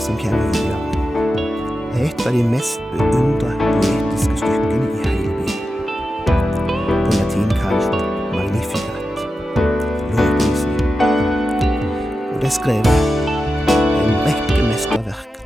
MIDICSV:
0, 0, Header, 1, 7, 480
1, 0, Start_track
1, 0, Key_signature, 2, "major"
1, 0, Tempo, 821918
1, 1743, Time_signature, 4, 2, 24, 8
1, 8737, End_track
2, 0, Start_track
2, 0, Title_t, "Violin section"
2, 0, Program_c, 0, 48
2, 7500, Note_on_c, 0, 74, 94
2, 8737, Note_off_c, 0, 74, 0
2, 8737, End_track
3, 0, Start_track
3, 0, Title_t, "Clean electric guitar"
3, 0, Program_c, 1, 27
3, 0, Note_on_c, 1, 71, 68
3, 318, Note_off_c, 1, 71, 0
3, 321, Note_on_c, 1, 69, 62
3, 802, Note_off_c, 1, 69, 0
3, 804, Note_on_c, 1, 73, 68
3, 1250, Note_off_c, 1, 73, 0
3, 1283, Note_on_c, 1, 71, 69
3, 1514, Note_off_c, 1, 71, 0
3, 1516, Note_on_c, 1, 69, 76
3, 2955, Note_on_c, 1, 67, 71
3, 2993, Note_off_c, 1, 69, 0
3, 3187, Note_off_c, 1, 67, 0
3, 3194, Note_on_c, 1, 67, 74
3, 3412, Note_off_c, 1, 67, 0
3, 3434, Note_on_c, 1, 69, 80
3, 3670, Note_off_c, 1, 69, 0
3, 3672, Note_on_c, 1, 71, 76
3, 3736, Note_off_c, 1, 71, 0
3, 3907, Note_on_c, 1, 73, 88
3, 4380, Note_off_c, 1, 73, 0
3, 4382, Note_on_c, 1, 74, 83
3, 4630, Note_off_c, 1, 74, 0
3, 4632, Note_on_c, 1, 73, 92
3, 4865, Note_off_c, 1, 73, 0
3, 4867, Note_on_c, 1, 71, 79
3, 4931, Note_off_c, 1, 71, 0
3, 5107, Note_on_c, 1, 73, 87
3, 5352, Note_off_c, 1, 73, 0
3, 5354, Note_on_c, 1, 74, 79
3, 6789, Note_on_c, 1, 67, 73
3, 7245, Note_off_c, 1, 74, 0
3, 7270, Note_on_c, 1, 66, 70
3, 7280, Note_off_c, 1, 67, 0
3, 7506, Note_off_c, 1, 66, 0
3, 7508, Note_on_c, 1, 67, 80
3, 7749, Note_off_c, 1, 67, 0
3, 7752, Note_on_c, 1, 69, 84
3, 7815, Note_off_c, 1, 69, 0
3, 7990, Note_on_c, 1, 66, 77
3, 8467, Note_off_c, 1, 66, 0
3, 8470, Note_on_c, 1, 67, 82
3, 8708, Note_off_c, 1, 67, 0
3, 8710, Note_on_c, 1, 69, 92
3, 8737, Note_off_c, 1, 69, 0
3, 8737, End_track
4, 0, Start_track
4, 0, Title_t, "String section"
4, 0, Program_c, 2, 48
4, 0, Note_on_c, 2, 50, 47
4, 0, Note_on_c, 2, 57, 46
4, 0, Note_on_c, 2, 64, 47
4, 0, Note_on_c, 2, 66, 55
4, 1727, Note_off_c, 2, 50, 0
4, 1727, Note_off_c, 2, 66, 0
4, 1742, Note_on_c, 2, 62, 49
4, 3643, Note_off_c, 2, 62, 0
4, 3645, Note_off_c, 2, 57, 0
4, 3663, Note_on_c, 2, 71, 61
4, 3664, Note_on_c, 2, 52, 56
4, 3664, Note_on_c, 2, 67, 53
4, 5561, Note_off_c, 2, 64, 0
4, 5564, Note_off_c, 2, 52, 0
4, 5564, Note_off_c, 2, 67, 0
4, 5583, Note_on_c, 2, 57, 55
4, 5584, Note_on_c, 2, 50, 60
4, 5587, Note_on_c, 2, 62, 56
4, 7480, Note_off_c, 2, 71, 0
4, 7484, Note_off_c, 2, 50, 0
4, 7484, Note_off_c, 2, 57, 0
4, 7486, Note_off_c, 2, 62, 0
4, 7504, Note_on_c, 2, 50, 61
4, 7505, Note_on_c, 2, 64, 60
4, 7505, Note_on_c, 2, 78, 75
4, 7507, Note_on_c, 2, 57, 62
4, 8737, Note_off_c, 2, 50, 0
4, 8737, Note_off_c, 2, 57, 0
4, 8737, Note_off_c, 2, 64, 0
4, 8737, Note_off_c, 2, 78, 0
4, 8737, End_track
5, 0, Start_track
5, 0, Title_t, "Upright piano"
5, 0, Program_c, 3, 0
5, 0, Control_c, 3, 64, 127
5, 0, Note_on_c, 3, 50, 47
5, 0, Note_on_c, 3, 57, 50
5, 0, Note_on_c, 3, 62, 48
5, 0, Note_on_c, 3, 64, 46
5, 0, Note_on_c, 3, 66, 53
5, 165, Note_off_c, 3, 62, 0
5, 166, Note_off_c, 3, 57, 0
5, 166, Note_off_c, 3, 64, 0
5, 168, Note_off_c, 3, 66, 0
5, 186, Note_on_c, 3, 57, 53
5, 187, Note_on_c, 3, 62, 54
5, 188, Note_on_c, 3, 64, 51
5, 188, Note_on_c, 3, 66, 64
5, 521, Note_off_c, 3, 50, 0
5, 640, Note_off_c, 3, 57, 0
5, 641, Note_off_c, 3, 62, 0
5, 641, Note_off_c, 3, 64, 0
5, 642, Note_off_c, 3, 66, 0
5, 666, Note_on_c, 3, 57, 50
5, 669, Note_on_c, 3, 62, 50
5, 671, Note_on_c, 3, 64, 45
5, 672, Note_on_c, 3, 69, 63
5, 1577, Note_off_c, 3, 57, 0
5, 1578, Note_off_c, 3, 62, 0
5, 1579, Note_off_c, 3, 64, 0
5, 1580, Note_off_c, 3, 69, 0
5, 1746, Note_on_c, 3, 57, 53
5, 1747, Note_on_c, 3, 62, 51
5, 1748, Note_on_c, 3, 45, 49
5, 1749, Note_on_c, 3, 64, 47
5, 1750, Note_on_c, 3, 69, 63
5, 1751, Control_c, 3, 64, 0
5, 1842, Control_c, 3, 64, 127
5, 2087, Note_off_c, 3, 57, 0
5, 2087, Note_off_c, 3, 62, 0
5, 2088, Note_off_c, 3, 64, 0
5, 2089, Note_off_c, 3, 69, 0
5, 2100, Note_on_c, 3, 57, 76
5, 2101, Note_on_c, 3, 61, 52
5, 2102, Note_on_c, 3, 64, 64
5, 2102, Note_on_c, 3, 69, 72
5, 2138, Note_on_c, 3, 62, 65
5, 2140, Note_off_c, 3, 61, 0
5, 2442, Note_off_c, 3, 45, 0
5, 2557, Note_off_c, 3, 57, 0
5, 2558, Note_off_c, 3, 64, 0
5, 2559, Note_off_c, 3, 69, 0
5, 2570, Note_off_c, 3, 62, 0
5, 2578, Note_on_c, 3, 57, 63
5, 2579, Note_on_c, 3, 62, 62
5, 2580, Note_on_c, 3, 64, 64
5, 2582, Note_on_c, 3, 69, 69
5, 3492, Note_off_c, 3, 57, 0
5, 3493, Note_off_c, 3, 62, 0
5, 3494, Note_off_c, 3, 64, 0
5, 3494, Note_off_c, 3, 69, 0
5, 3657, Note_on_c, 3, 55, 62
5, 3658, Note_on_c, 3, 59, 59
5, 3659, Note_on_c, 3, 52, 53
5, 3660, Note_on_c, 3, 64, 60
5, 3661, Note_on_c, 3, 67, 63
5, 3671, Control_c, 3, 64, 0
5, 3774, Control_c, 3, 64, 127
5, 4002, Note_off_c, 3, 55, 0
5, 4002, Note_off_c, 3, 59, 0
5, 4003, Note_off_c, 3, 64, 0
5, 4004, Note_off_c, 3, 67, 0
5, 4018, Note_on_c, 3, 55, 64
5, 4018, Note_on_c, 3, 59, 56
5, 4019, Note_on_c, 3, 64, 58
5, 4021, Note_on_c, 3, 67, 68
5, 4358, Note_off_c, 3, 52, 0
5, 4477, Note_off_c, 3, 55, 0
5, 4477, Note_off_c, 3, 59, 0
5, 4477, Note_off_c, 3, 64, 0
5, 4478, Note_off_c, 3, 67, 0
5, 4497, Note_on_c, 3, 55, 62
5, 4497, Note_on_c, 3, 59, 56
5, 4499, Note_on_c, 3, 64, 56
5, 4502, Note_on_c, 3, 69, 71
5, 5412, Note_off_c, 3, 55, 0
5, 5412, Note_off_c, 3, 59, 0
5, 5413, Note_off_c, 3, 64, 0
5, 5414, Note_off_c, 3, 69, 0
5, 5582, Note_on_c, 3, 57, 65
5, 5583, Note_on_c, 3, 59, 59
5, 5584, Note_on_c, 3, 50, 52
5, 5584, Note_on_c, 3, 62, 56
5, 5586, Note_on_c, 3, 66, 71
5, 5591, Control_c, 3, 64, 0
5, 5676, Control_c, 3, 64, 127
5, 5925, Note_off_c, 3, 57, 0
5, 5925, Note_off_c, 3, 59, 0
5, 5926, Note_off_c, 3, 62, 0
5, 5926, Note_off_c, 3, 66, 0
5, 5940, Note_on_c, 3, 57, 77
5, 5943, Note_on_c, 3, 59, 70
5, 5944, Note_on_c, 3, 62, 76
5, 5946, Note_on_c, 3, 66, 86
5, 6280, Note_off_c, 3, 50, 0
5, 6398, Note_off_c, 3, 57, 0
5, 6399, Note_off_c, 3, 59, 0
5, 6399, Note_off_c, 3, 62, 0
5, 6400, Note_off_c, 3, 66, 0
5, 6419, Note_on_c, 3, 57, 74
5, 6421, Note_on_c, 3, 59, 66
5, 6424, Note_on_c, 3, 62, 70
5, 6424, Note_on_c, 3, 78, 85
5, 7333, Note_off_c, 3, 57, 0
5, 7334, Note_off_c, 3, 59, 0
5, 7335, Note_off_c, 3, 62, 0
5, 7336, Note_off_c, 3, 78, 0
5, 7503, Note_on_c, 3, 62, 64
5, 7504, Note_on_c, 3, 57, 65
5, 7505, Note_on_c, 3, 50, 59
5, 7506, Note_on_c, 3, 64, 64
5, 7508, Note_on_c, 3, 78, 63
5, 7509, Note_on_c, 3, 69, 76
5, 7511, Control_c, 3, 64, 0
5, 7598, Control_c, 3, 64, 127
5, 7959, Note_off_c, 3, 57, 0
5, 7959, Note_off_c, 3, 62, 0
5, 7961, Note_off_c, 3, 64, 0
5, 7961, Note_off_c, 3, 78, 0
5, 7962, Note_off_c, 3, 69, 0
5, 7984, Note_on_c, 3, 57, 67
5, 7986, Note_on_c, 3, 62, 64
5, 7986, Note_on_c, 3, 64, 64
5, 7987, Note_on_c, 3, 78, 64
5, 7988, Note_on_c, 3, 71, 77
5, 8201, Note_off_c, 3, 50, 0
5, 8668, Note_off_c, 3, 57, 0
5, 8668, Note_off_c, 3, 62, 0
5, 8669, Note_off_c, 3, 64, 0
5, 8669, Note_off_c, 3, 78, 0
5, 8670, Note_off_c, 3, 71, 0
5, 8704, Note_on_c, 3, 57, 64
5, 8704, Note_on_c, 3, 64, 55
5, 8705, Note_on_c, 3, 62, 57
5, 8707, Note_on_c, 3, 69, 68
5, 8708, Note_on_c, 3, 66, 56
5, 8737, Note_off_c, 3, 57, 0
5, 8737, Note_off_c, 3, 62, 0
5, 8737, Note_off_c, 3, 64, 0
5, 8737, Note_off_c, 3, 66, 0
5, 8737, Note_off_c, 3, 69, 0
5, 8737, End_track
6, 0, Start_track
6, 0, Title_t, "Fingered electric bass"
6, 0, Program_c, 4, 33
6, 0, Note_on_c, 4, 38, 72
6, 161, Note_off_c, 4, 38, 0
6, 186, Note_on_c, 4, 38, 69
6, 1481, Note_off_c, 4, 38, 0
6, 1743, Note_on_c, 4, 33, 83
6, 2080, Note_off_c, 4, 33, 0
6, 2106, Note_on_c, 4, 33, 75
6, 3401, Note_off_c, 4, 33, 0
6, 3665, Note_on_c, 4, 28, 87
6, 4001, Note_off_c, 4, 28, 0
6, 4019, Note_on_c, 4, 28, 93
6, 5318, Note_off_c, 4, 28, 0
6, 5581, Note_on_c, 4, 38, 93
6, 5919, Note_off_c, 4, 38, 0
6, 5943, Note_on_c, 4, 38, 88
6, 7000, Note_off_c, 4, 38, 0
6, 7505, Note_on_c, 4, 38, 91
6, 7841, Note_off_c, 4, 38, 0
6, 7864, Note_on_c, 4, 38, 93
6, 8737, Note_off_c, 4, 38, 0
6, 8737, End_track
7, 0, Start_track
7, 0, Title_t, "Drums"
7, 312, Note_on_c, 9, 38, 83
7, 370, Note_off_c, 9, 38, 0
7, 545, Note_on_c, 9, 36, 68
7, 545, Note_on_c, 9, 43, 50
7, 603, Note_off_c, 9, 36, 0
7, 604, Note_off_c, 9, 43, 0
7, 786, Note_on_c, 9, 43, 52
7, 845, Note_off_c, 9, 43, 0
7, 1147, Note_on_c, 9, 43, 55
7, 1205, Note_off_c, 9, 43, 0
7, 1276, Note_on_c, 9, 38, 89
7, 1335, Note_off_c, 9, 38, 0
7, 1746, Note_on_c, 9, 43, 77
7, 1804, Note_off_c, 9, 43, 0
7, 2233, Note_on_c, 9, 38, 87
7, 2292, Note_off_c, 9, 38, 0
7, 2465, Note_on_c, 9, 36, 69
7, 2468, Note_on_c, 9, 43, 55
7, 2523, Note_off_c, 9, 36, 0
7, 2526, Note_off_c, 9, 43, 0
7, 2707, Note_on_c, 9, 43, 56
7, 2765, Note_off_c, 9, 43, 0
7, 2944, Note_on_c, 9, 36, 72
7, 3003, Note_off_c, 9, 36, 0
7, 3068, Note_on_c, 9, 43, 55
7, 3126, Note_off_c, 9, 43, 0
7, 3198, Note_on_c, 9, 38, 86
7, 3257, Note_off_c, 9, 38, 0
7, 3664, Note_on_c, 9, 36, 86
7, 3666, Note_on_c, 9, 43, 83
7, 3722, Note_off_c, 9, 36, 0
7, 3725, Note_off_c, 9, 43, 0
7, 4154, Note_on_c, 9, 38, 88
7, 4213, Note_off_c, 9, 38, 0
7, 4382, Note_on_c, 9, 36, 70
7, 4384, Note_on_c, 9, 43, 56
7, 4441, Note_off_c, 9, 36, 0
7, 4443, Note_off_c, 9, 43, 0
7, 4626, Note_on_c, 9, 43, 54
7, 4685, Note_off_c, 9, 43, 0
7, 4985, Note_on_c, 9, 43, 63
7, 5043, Note_off_c, 9, 43, 0
7, 5113, Note_on_c, 9, 38, 82
7, 5172, Note_off_c, 9, 38, 0
7, 5583, Note_on_c, 9, 43, 85
7, 5641, Note_off_c, 9, 43, 0
7, 6072, Note_on_c, 9, 38, 83
7, 6131, Note_off_c, 9, 38, 0
7, 6302, Note_on_c, 9, 36, 77
7, 6303, Note_on_c, 9, 43, 52
7, 6360, Note_off_c, 9, 36, 0
7, 6362, Note_off_c, 9, 43, 0
7, 6541, Note_on_c, 9, 43, 57
7, 6600, Note_off_c, 9, 43, 0
7, 6781, Note_on_c, 9, 36, 77
7, 6840, Note_off_c, 9, 36, 0
7, 6901, Note_on_c, 9, 43, 63
7, 6959, Note_off_c, 9, 43, 0
7, 7501, Note_on_c, 9, 43, 105
7, 7501, Note_on_c, 9, 49, 92
7, 7504, Note_on_c, 9, 36, 101
7, 7559, Note_off_c, 9, 43, 0
7, 7559, Note_off_c, 9, 49, 0
7, 7562, Note_off_c, 9, 36, 0
7, 7992, Note_on_c, 9, 38, 104
7, 8050, Note_off_c, 9, 38, 0
7, 8225, Note_on_c, 9, 43, 63
7, 8284, Note_off_c, 9, 43, 0
7, 8462, Note_on_c, 9, 36, 96
7, 8463, Note_on_c, 9, 43, 68
7, 8520, Note_off_c, 9, 36, 0
7, 8521, Note_off_c, 9, 43, 0
7, 8737, End_track
0, 0, End_of_file